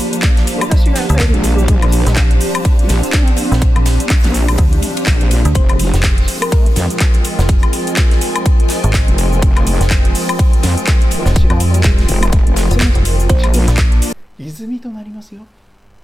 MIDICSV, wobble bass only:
0, 0, Header, 1, 2, 480
1, 0, Start_track
1, 0, Tempo, 483871
1, 1669, Time_signature, 4, 2, 24, 8
1, 14015, End_track
2, 0, Start_track
2, 0, Title_t, "Wobble bass"
2, 0, Program_c, 0, 39
2, 1329, Note_on_c, 0, 34, 97
2, 1653, Note_off_c, 0, 34, 0
2, 1669, Note_on_c, 0, 34, 90
2, 2027, Note_off_c, 0, 34, 0
2, 2869, Note_on_c, 0, 34, 92
2, 2987, Note_off_c, 0, 34, 0
2, 4209, Note_on_c, 0, 34, 96
2, 4533, Note_off_c, 0, 34, 0
2, 5028, Note_on_c, 0, 34, 95
2, 5386, Note_off_c, 0, 34, 0
2, 5508, Note_on_c, 0, 29, 94
2, 5866, Note_off_c, 0, 29, 0
2, 6709, Note_on_c, 0, 41, 93
2, 6827, Note_off_c, 0, 41, 0
2, 9010, Note_on_c, 0, 29, 98
2, 9333, Note_off_c, 0, 29, 0
2, 9348, Note_on_c, 0, 29, 93
2, 9706, Note_off_c, 0, 29, 0
2, 10549, Note_on_c, 0, 41, 96
2, 10667, Note_off_c, 0, 41, 0
2, 11988, Note_on_c, 0, 29, 95
2, 12346, Note_off_c, 0, 29, 0
2, 12369, Note_on_c, 0, 29, 94
2, 12586, Note_off_c, 0, 29, 0
2, 13189, Note_on_c, 0, 34, 91
2, 13547, Note_off_c, 0, 34, 0
2, 14015, End_track
0, 0, End_of_file